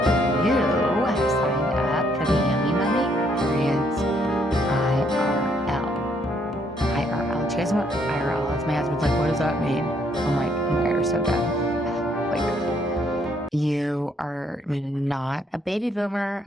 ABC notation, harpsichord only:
X:1
M:4/4
L:1/8
Q:1/4=107
K:Fdor
V:1 name="Harpsichord"
[A,CF]4 [CG]4 | [B,DG]4 [B,EG]4 | [A,CF]2 [A,CA]6 | [B,DF]4 [CE]4 |
[B,DF]4 [A,CF]4 | [B,DF]4 [A,CF]4 |]
V:2 name="Harpsichord" clef=bass
F,,4 C,3 z | G,2 F,2 E,2 G,2 | F,6- F, z | B,,4 C,4 |
B,,4 F,,4 | B,,4 F,,3 z |]